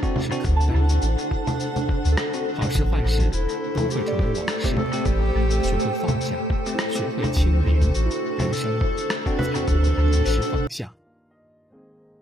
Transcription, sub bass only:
0.45 0.70 D2 loud
0.74 0.99 D2 loud
1.02 1.16 A1 medium
2.05 2.16 D2 loud
2.75 3.01 A1 loud
3.04 3.30 A1 loud
3.33 3.47 E1 medium
5.05 5.32 A1 medium
5.35 5.61 A1 loud
5.64 5.78 E1 medium
7.36 7.62 D2 loud
7.66 7.92 D2 loud
7.96 8.09 A1 medium
9.68 9.93 D2 loud
9.97 10.22 D2 loud
10.26 10.40 A1 medium

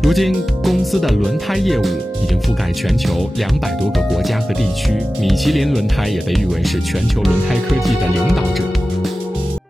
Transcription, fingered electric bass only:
0.04 0.29 G#1 loud
0.49 0.87 C2 medium
0.95 muted fingered electric bass stroke soft
1.09 1.22 C2 medium
1.55 1.80 G#1 loud
2.15 2.40 G#1 medium
2.44 2.70 A#1 loud
2.89 3.27 C#2 medium
3.35 muted fingered electric bass stroke soft
3.50 3.62 C#2 medium
3.95 4.20 A#1 medium
4.56 4.85 G#1 loud
4.85 5.10 A#1 loud
5.30 5.68 C#2 medium
5.76 muted fingered electric bass stroke medium
5.90 6.03 C#2 medium
6.36 6.66 A#1 loud
6.66 6.90 D#2 loud
6.95 7.20 D#1 loud
7.25 7.50 F#1 loud
7.70 8.08 G#1 medium
8.16 muted fingered electric bass stroke soft
8.30 8.55 C2 medium
8.75 8.88 C#2 medium
8.91 9.03 F#2 loud
9.36 9.58 C#2 medium

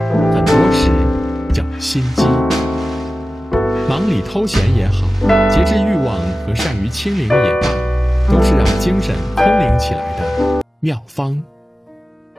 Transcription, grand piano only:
0.00 1.47 E4 medium
0.00 0.19 G4 medium
0.00 0.44 C5 medium
0.10 1.47 E3 soft
0.10 1.48 A3 soft
0.17 0.50 D4 soft
0.17 1.52 G4 medium
0.48 2.16 C4 soft
0.48 3.18 D4 medium
0.48 3.16 A4 medium
2.18 3.53 D#3 soft
2.18 3.52 A3 medium
2.18 3.52 C4 soft
2.18 3.50 F#4 medium
3.52 5.20 B3 soft
3.52 7.62 E4 soft
3.52 7.30 F#4 soft
3.52 5.27 A4 medium
5.21 7.63 G3 soft
5.21 7.61 B3 soft
5.21 7.62 D4 soft
5.29 7.27 A4 medium
5.29 7.28 B4 medium
5.29 7.38 E5 medium
7.30 9.32 F#4 medium
7.30 9.33 B4 medium
7.30 9.38 D5 medium
8.28 10.61 G3 medium
8.32 10.36 B3 soft
8.32 10.61 E4 soft
8.38 10.61 A4 medium
9.37 10.19 B4 medium
9.37 10.61 D5 medium
9.37 10.61 G5 medium
10.21 10.61 B4 soft
10.37 10.61 B3 soft
10.37 10.61 D4 soft
10.37 10.61 G4 soft

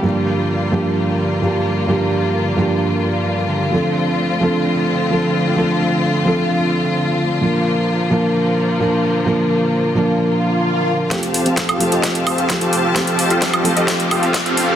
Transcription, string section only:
0.00 11.07 D3 medium
0.00 3.69 G3 medium
0.00 3.69 A#3 medium
0.00 11.07 F4 medium
3.73 7.38 A3 medium
3.73 7.38 C4 medium
7.42 11.08 F3 medium
7.42 11.08 A#3 medium
11.11 14.75 G4 medium
11.11 14.75 C5 medium
11.11 12.94 F5 medium
11.11 14.75 A5 medium
12.96 14.75 D#5 medium

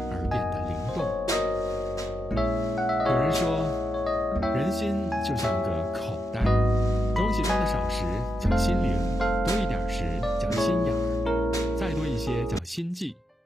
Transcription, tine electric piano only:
0.00 2.31 F#3 soft
0.00 2.30 A#3 soft
0.00 2.31 B3 soft
0.00 2.30 C#4 soft
0.00 2.32 D#4 medium
0.00 0.23 F#4 soft
0.00 1.32 A#4 soft
0.00 0.32 D#5 medium
0.00 0.31 F#5 medium
0.31 1.30 D#5 soft
0.31 0.89 G#5 medium
0.89 0.96 C5 soft
0.99 1.31 C#5 medium
1.32 2.29 F#4 soft
1.32 2.29 A#4 soft
1.32 2.35 D#5 medium
2.31 4.36 G#3 soft
2.31 4.34 A#3 soft
2.31 4.36 C#4 soft
2.31 3.04 E4 soft
2.36 3.05 G#4 medium
2.36 3.05 C#5 medium
2.36 2.74 E5 medium
2.78 2.88 F#5 medium
2.89 2.99 E5 medium
3.00 3.05 D#5 medium
3.05 4.35 E4 soft
3.05 4.35 G#4 soft
3.05 3.93 C#5 medium
3.05 3.07 E5 medium
3.94 4.03 C#5 soft
4.07 4.36 D#5 medium
4.32 6.38 G3 soft
4.32 6.40 A#3 soft
4.39 6.42 C#4 soft
4.39 6.44 E4 soft
4.39 5.10 E5 medium
4.39 6.40 G5 soft
4.43 5.42 C#5 soft
5.12 5.40 G#5 medium
5.43 6.39 G4 soft
5.43 6.39 C#5 medium
5.43 6.47 E5 medium
6.41 8.45 F#3 soft
6.41 8.46 G#3 soft
6.41 8.46 B3 soft
6.41 8.46 D#4 soft
6.46 8.43 F#4 medium
6.46 7.48 B4 medium
6.46 7.08 D#5 medium
7.16 7.44 B5 medium
7.49 8.44 B4 medium
7.49 8.44 D#5 medium
7.49 8.51 G#5 medium
8.43 10.49 G3 soft
8.43 10.49 A3 soft
8.43 10.50 C4 soft
8.47 10.51 D#4 soft
8.47 9.20 A4 medium
8.47 9.19 C5 medium
8.52 9.19 F5 medium
9.20 10.50 A4 medium
9.20 10.49 C5 medium
9.20 10.15 F5 medium
10.23 10.54 D5 medium
10.48 12.54 G#3 soft
10.48 12.54 A#3 soft
10.48 11.26 C#4 soft
10.53 10.56 E4 soft
10.53 12.26 G#4 medium
10.57 11.24 E4 medium
10.57 11.24 C#5 medium
11.26 12.55 C#4 medium
11.26 12.54 E4 soft
11.26 12.21 A#4 medium
12.27 12.56 G#4 medium
12.54 12.59 G3 soft
12.54 12.59 A#3 soft

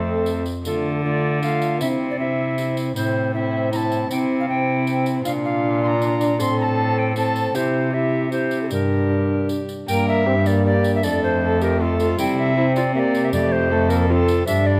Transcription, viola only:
0.00 0.44 C4 medium
0.65 1.01 F4 medium
1.04 1.42 F4 medium
1.42 1.83 F4 medium
1.81 2.19 E4 medium
2.20 2.95 E4 medium
2.96 3.33 E4 medium
3.34 3.71 E4 medium
3.72 4.10 E4 medium
4.11 4.48 E4 medium
4.48 5.24 E4 medium
5.25 6.41 F4 medium
6.39 7.16 A4 medium
7.17 7.56 A4 medium
7.55 7.92 G4 medium
7.93 8.31 G4 medium
8.32 8.70 G4 medium
8.70 9.67 G4 medium
9.88 10.28 A#4 medium
10.26 10.64 G4 medium
10.65 11.02 G4 medium
11.04 11.41 A4 medium
11.43 11.63 A4 medium
11.62 11.83 G4 medium
11.81 11.99 F4 medium
12.00 12.20 F4 medium
12.19 12.57 E4 medium
12.57 12.65 E4 medium
12.76 12.84 F4 medium
12.95 13.73 G4 medium
13.71 14.12 A4 medium
14.10 14.47 F4 medium
14.48 14.79 D4 medium

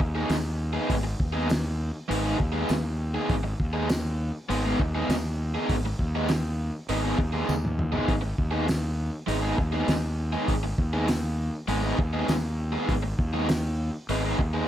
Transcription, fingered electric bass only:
0.00 0.24 D#2 medium
0.30 0.77 D#2 medium
0.90 1.13 G#1 medium
1.20 1.90 D#2 loud
2.10 2.33 G#1 medium
2.40 2.64 D#2 medium
2.70 3.17 D#2 loud
3.29 3.53 G#1 loud
3.60 4.30 D#2 loud
4.50 4.73 G#1 medium
4.80 5.03 D#2 medium
5.09 5.56 D#2 medium
5.69 5.93 G#1 loud
5.99 6.69 D#2 loud
6.89 7.13 G#1 medium
7.18 7.42 D#2 medium
7.49 7.96 D#2 medium
8.09 8.32 G#1 medium
8.38 9.09 D#2 loud
9.28 9.52 G#1 medium
9.59 9.82 D#2 medium
9.88 10.35 D#2 medium
10.48 10.72 G#1 loud
10.78 11.49 D#2 loud
11.68 11.92 G#1 medium
11.99 12.22 D#2 medium
12.28 12.76 D#2 medium
12.89 13.12 G#1 medium
13.19 13.89 D#2 loud
14.09 14.33 G#1 medium
14.39 14.62 D#2 medium

